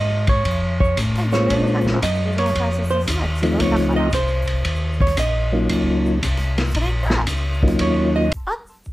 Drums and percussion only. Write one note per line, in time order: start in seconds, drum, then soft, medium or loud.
0.27 kick medium
0.27 ride medium
0.45 kick soft
0.45 ride medium
0.80 kick medium
0.97 kick soft
0.97 hi-hat pedal medium
0.97 ride medium
1.33 snare soft
1.50 kick soft
1.50 ride medium
1.87 snare soft
2.02 kick soft
2.02 hi-hat pedal medium
2.02 ride medium
2.38 ride soft
2.55 kick soft
2.55 ride medium
3.08 kick soft
3.08 hi-hat pedal medium
3.08 ride medium
3.43 ride soft
3.60 kick soft
3.60 ride medium
4.13 kick soft
4.13 hi-hat pedal medium
4.13 ride medium
4.47 ride medium
4.65 kick soft
4.65 ride medium
5.01 kick medium
5.17 kick soft
5.17 hi-hat pedal medium
5.17 ride medium
5.69 kick soft
5.69 ride medium
6.23 kick soft
6.23 hi-hat pedal medium
6.23 ride medium
6.58 snare medium
6.58 ride medium
6.75 kick soft
6.75 ride medium
7.10 snare medium
7.27 kick soft
7.27 hi-hat pedal medium
7.27 ride medium
7.63 kick medium
7.79 kick soft
7.79 ride medium